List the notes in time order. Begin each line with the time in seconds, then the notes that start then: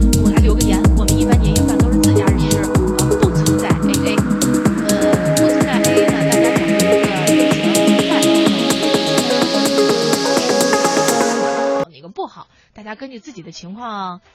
Already playing: G#3 D#4 A#4, riser
0.02 G#3 B3, shaker
0.13 F#1, closed hi-hat, shaker
0.25 G#3, shaker
0.37 G#3 G#4, kick, shaker
0.49 D#4, shaker
0.61 G#1 B3, closed hi-hat, shaker
0.73 G#3, shaker
0.84 G#3 D#4 B4, kick, shaker
0.97 A#3, shaker
1.08 G#1, closed hi-hat, shaker
1.21 D#4, shaker
1.32 G#4, kick, shaker
1.44 D#3, shaker
1.56 F#1 C#4, closed hi-hat, shaker
1.68 B4, shaker
1.80 D#4, kick, shaker
1.92 G#3 D#4, shaker
2.04 G#2, closed hi-hat, shaker
2.16 G#4, shaker
2.27 B3 G#4, kick, shaker
2.40 D#3, shaker
2.51 G#1 D#4, closed hi-hat, shaker
2.63 B4, shaker
2.75 D#4 F#4, kick, shaker
2.87 G#3, shaker
2.99 C#2, closed hi-hat, shaker
3.11 G#4, shaker
3.23 G#4, kick, shaker
3.35 D#3, shaker
3.46 F#1 D#4, closed hi-hat, shaker
3.59 B4, shaker
3.70 D#3, kick, shaker
3.83 G#3 C#4, shaker
3.94 F#1, closed hi-hat, shaker
4.06 B4, shaker
4.18 G#3 B3, kick, shaker
4.30 G#3, shaker
4.42 C#2 B3, closed hi-hat, shaker
4.54 D#4, shaker
4.65 G#3 C#4 E4 G#4 D#5, kick, shaker
4.78 A#3, shaker
4.89 C#2, closed hi-hat, shaker
5.02 D#4, shaker
5.13 G#4, kick, shaker
5.25 D#3, shaker
5.37 B1 D#4, closed hi-hat, shaker
5.49 B4, shaker
5.61 E4, kick, shaker
5.73 G#3 E4, shaker
5.84 G#1, closed hi-hat, shaker
5.97 G#4, shaker
6.08 C#4 G#4, kick, shaker
6.21 D#3, shaker
6.32 C#2 E4, closed hi-hat, shaker
6.44 B4, shaker
6.56 E4, kick, shaker
6.68 G#3, shaker
6.80 F#2, closed hi-hat, shaker
6.92 G#4, shaker
7.04 G#4, kick, shaker
7.16 D#3, shaker
7.27 B1 D#4, closed hi-hat, shaker
7.40 B4, shaker
7.51 D#3, kick, shaker
7.63 G#3 E4, shaker
7.75 B1, closed hi-hat, shaker
7.87 G#3, shaker
7.99 C#4 G#4, kick, shaker
8.11 D#4, shaker
8.23 C#2 E4, closed hi-hat, shaker
8.35 G#3, shaker
8.46 G#3 C#4 C#5, kick, shaker
8.59 A#3, shaker
8.70 C#2, kick, closed hi-hat, shaker
8.83 D#4, shaker
8.94 G#4, kick, shaker
9.06 D#3, shaker
9.18 B1 B3, kick, closed hi-hat, shaker
9.30 B4, shaker
9.42 E4, kick, shaker
9.54 G#3 C#4, shaker
9.65 G#1, kick, closed hi-hat, shaker
9.78 G#4, shaker
9.89 A#3 G#4, kick, shaker
10.02 D#3, shaker
10.13 C#2 C#4, kick, closed hi-hat, shaker
10.25 B4, shaker
10.37 B3 E4, kick, shaker
10.49 G#3, kick, shaker
10.61 F#2, kick, closed hi-hat, shaker
10.73 G#4, kick, shaker
10.84 G#4, kick, shaker
10.97 D#3, kick, shaker
11.08 B1 A#3, kick, closed hi-hat, shaker
11.21 B4, kick, shaker
11.80 high tom